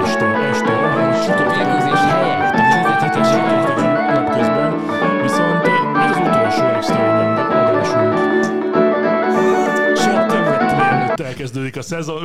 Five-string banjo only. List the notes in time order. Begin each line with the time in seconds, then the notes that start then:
0.03 C#4
0.35 B3
0.52 B3
0.65 C#4
0.83 D4
0.97 E4
1.28 D4
1.46 D4
1.60 F#4
1.78 F#4
1.91 G4
2.09 E4
2.21 F#4
2.54 A4
2.71 F#4
2.85 G4
3.02 F#4
3.16 E4
3.33 F#4
3.45 E4
3.64 C#4
3.78 E4
3.96 F#4
4.08 E4
4.30 E4
4.39 E4
5.02 C#4
5.32 D4
5.64 B4
5.95 G4
6.13 F#4
6.25 E4
6.44 F#4
6.57 E4
6.87 E4
7.37 D4
7.50 E4
7.74 D4
7.80 D4
7.90 E4
8.12 D4
8.73 E4
8.91 D4
9.03 E4
9.13 E4
9.24 E4
9.34 D4
9.53 F#4
9.66 D4
9.98 F#4
10.15 E4
10.29 D4
10.46 E4
10.60 F#4
10.79 G4
10.92 F#4
11.10 E4